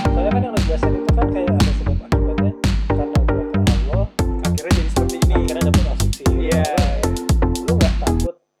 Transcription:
<<
  \new Staff \with { instrumentName = "Synth pluck" } { \time 4/4 \key f \mixolydian \tempo 4 = 116 <d' g' bes'>4 r8 <d' g' bes'>8 r16 <d' g' bes'>4~ <d' g' bes'>16 r8 | <d' g' bes'>4 r8 <d' g' bes'>8 r16 <d' g' bes'>4~ <d' g' bes'>16 r8 | <c' f' a'>4 r8 <c' f' g'>8 r16 <c' f' a'>4~ <c' f' a'>16 r8 | <c' f' a'>4 r8 <c' f' a'>8 r16 <c' f' a'>4~ <c' f' a'>16 <b e' gis'>8 | }
  \new Staff \with { instrumentName = "FM bass" } { \clef bass \time 4/4 \key f \mixolydian g,,16 r16 g,16 r16 g,,16 r16 g,,16 r8 g,,16 r16 g,16 g,,16 r16 f,,16 r16 | g,,16 r16 g,16 r16 g,,16 r16 g,,16 r8 g,,16 r16 g,16 g,,16 r16 a,,16 r16 | f,,16 r16 f,16 r16 f,,16 r16 f,,16 r8 f,,16 r16 f,16 f,,16 r16 g,,16 r16 | f,,16 r16 f,16 r16 f,,16 r16 f,,16 r8 f,,16 r16 f,16 f,,16 r16 e,,8 | }
  \new DrumStaff \with { instrumentName = "Drums" } \drummode { \time 4/4 bd4 <bd sn>4 bd4 <bd sn>4 | bd4 <bd sn>4 bd4 <bd sn>4 | <hh bd>8 hh16 hh16 <hh bd sn>8 hh16 hh16 <hh bd>8 hh16 hh16 <hh bd sn>8 hh16 hh16 | <hh bd>8 hh16 hh16 <hh bd sn>8 hh16 hh16 <hh bd>8 hh16 hh16 <hh bd sn>8 hh16 hh16 | }
>>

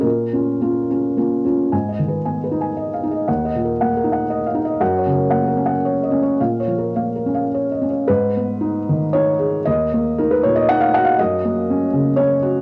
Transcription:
\new Staff \with { instrumentName = "Felt piano" } { \time 3/4 \key gis \dorian \tempo 4 = 116 << { ais'2 r4 | \tuplet 3/2 { gis''8 dis''8 b'8 gis''8 b'8 gis''8 dis''8 eis''8 dis''8 } | \tuplet 3/2 { fis''8 dis''8 ais'8 fis''8 ais'8 fis''8 dis''8 eis''8 dis''8 } | \tuplet 3/2 { fis''8 cis''8 ais'8 fis''8 ais'8 fis''8 cis''8 dis''8 cis''8 } |
\tuplet 3/2 { eis''8 cis''8 ais'8 eis''8 ais'8 eis''8 cis''8 dis''8 cis''8 } | b'2 cis''4 | dis''4 ais'16 b'16 cis''16 dis''16 fis''16 eis''16 fis''16 eis''16 | dis''2 cis''4 | } \\ { ais,8 <cis' eis'>8 <ais cis' eis'>8 <cis' eis'>8 <ais cis' eis'>8 <cis' eis'>8 | gis,8 dis8 b8 dis'4 dis'8 | dis,8 ais,8 ais8 dis'4 dis'8 | fis,8 cis8 ais8 cis'4 cis'8 |
ais,8 eis8 ais8 cis'4 cis'8 | gis,8 b8 dis'8 dis8 dis'8 gis'8 | dis,8 ais8 dis'8 ais,8 dis'8 fis'8 | fis,8 ais8 cis'8 cis8 cis'8 fis'8 | } >> }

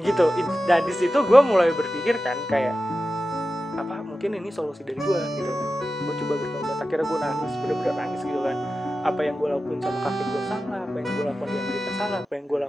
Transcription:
<<
  \new Staff \with { instrumentName = "Harmonica" } { \time 3/4 \key d \major \tempo 4 = 74 a'8 cis''8 b'4 b'4 | a'2 r4 | d''8 cis''8 b'4 a'8 a'8 | fis'4 fis'4. r8 |
g'4 r8 b'8 b'4 | }
  \new Staff \with { instrumentName = "Felt piano" } { \clef bass \time 3/4 \key d \major b,8 g8 g'8 g4. | a,8 e8 cis'8 e'4. | d16 a16 fis'16 a16 fis'16 d16 a16 fis'16 a16 fis'16 a16 d16 | b,16 fis16 d'16 fis16 d'16 b,16 fis16 d'16 fis16 d'16 fis16 b,16 |
b,16 g16 b16 g16 b16 b,16 g16 b16 g16 b16 g16 b,16 | }
>>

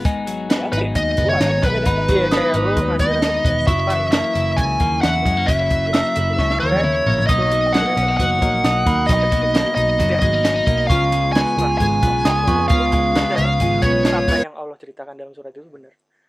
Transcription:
<<
  \new Staff \with { instrumentName = "Glockenspiel" } { \time 4/4 \key b \major \tempo 4 = 133 gis''1 | b''4 dis'''2. | cis'''1~ | cis'''4 e'''4 cis'''4. r8 |
dis'''2. dis'''8 b''8~ | b''1 | cis'''2. dis'''8 cis'''8~ | cis'''2.~ cis'''8 r8 | }
  \new Staff \with { instrumentName = "Lead electric guitar" } { \time 4/4 \key b \major r4. b'8 dis''8. cis''8. b'8~ | b'2~ b'8 dis''4. | e''4 e''4 gis''4 fis''4 | e''2~ e''8 cis''4. |
dis''4 fis''4 fis''2 | dis''4. dis''4 dis''4. | eis''4 gis''4 gis''2 | eis''4. eis''4 cis''4. | }
  \new Staff \with { instrumentName = "Clean electric guitar" } { \time 4/4 \key b \major <gis, dis'>8 fis8 b8 dis'8 dis8 b8 dis'8 b8 | <gis, dis'>8 fis8 b8 dis'8 dis8 b8 dis'8 b8 | <fis, e'>8 e8 ais8 e'8 cis8 ais8 e'8 gis16 ais16 | <fis, e'>4 ais8 e'8 cis8 ais8 e'8 ais8 |
<b, dis'>8 fis8 gis16 ais16 cis'16 dis'16 fis8 ais8 dis'8 ais8 | <b, dis'>8 fis8 ais8 dis'8 fis8 gis16 ais16 cis'16 dis'16 ais8 | <cis eis'>8 gis8 b8 eis'8 gis8 b8 eis'8 b8 | <cis eis'>8 gis8 b8 eis'8 gis8 b8 eis'8 b8 | }
  \new Staff \with { instrumentName = "Steel-string acoustic guitar" } { \time 4/4 \key b \major r1 | r1 | r1 | r1 |
<b, fis ais dis'>4 <b, fis ais dis'>4 <b, fis ais dis'>8 <fis ais dis'>4 <fis ais dis'>8 | <b, fis ais dis'>4 <b, fis ais>8 <fis ais dis'>8 <b, fis ais dis'>8 <fis ais dis'>4 <fis ais dis'>8 | <cis gis b eis'>4 <cis gis b eis'>8 <gis b eis'>8 <cis gis b eis'>8 <gis b eis'>4 <gis b eis'>8 | <cis gis b eis'>4 <cis gis b eis'>4 <cis gis b eis'>8 <gis b eis'>4 <gis b eis'>8 | }
  \new Staff \with { instrumentName = "Picked electric bass" } { \clef bass \time 4/4 \key b \major gis,,4~ gis,,16 r16 gis,,8 dis,8 fis,,8 gis,,8 b,,8 | gis,,4~ gis,,16 r16 gis,,8 dis,8 dis,4 e,,8 | fis,,4~ fis,,16 r16 fis,,8 cis,8 dis,8 e,8 fis,8 | fis,,4~ fis,,16 r16 fis,,8 cis,8 dis,4 ais,,8 |
b,,4~ b,,16 r16 b,,8 fis,,8 ais,,8 b,,8 dis,8 | b,,4~ b,,16 r16 b,,8 fis,,8 gis,,4 b,,8 | cis,4~ cis,16 r16 cis,8 gis,,8 b,,8 cis,8 eis,8 | cis,4~ cis,16 r16 cis,8 gis,,8 b,,4 fis,,8 | }
  \new DrumStaff \with { instrumentName = "Drums" } \drummode { \time 4/4 <hh bd>8 hh8 <hh sn>8 hh8 <hh bd>8 <hh bd>8 <hh sn>8 <hh bd>8 | <hh bd>8 <hh bd>8 <hh sn>8 hh8 <hh bd>8 <hh bd>8 <hh sn>8 <hh bd>8 | <hh bd>8 hh8 <hh sn>8 hh8 <hh bd>8 <hh bd>8 <hh sn>8 <hh bd>8 | <hh bd>8 <hh bd>8 <hh sn>8 hh8 <bd sn>16 sn8 tommh16 toml8 tomfh16 tomfh16 |
<hh bd>8 hh8 <hh sn>8 hh8 <hh bd>8 <hh bd>8 <hh sn>8 <hh bd>8 | <hh bd>8 <hh bd>8 <hh sn>8 hh8 <hh bd>8 <hh bd>8 <hh sn>8 <hh bd>8 | <hh bd>8 hh8 <hh sn>8 hh8 <hh bd>8 <hh bd>8 <hh sn>8 <hh bd>8 | <hh bd>8 <hh bd>8 <hh sn>8 hh8 <hh bd>8 <hh bd>8 <hh sn>8 <hho bd>8 | }
>>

